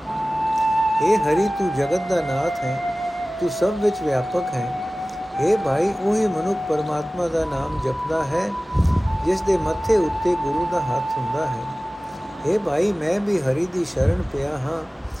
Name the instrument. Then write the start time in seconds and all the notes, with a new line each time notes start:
flute
0.06 A5
1.36 G5
1.80 F5
3.26 E5
3.78 F#5
5.34 G5
5.92 F#5
7.42 B5
9.06 A5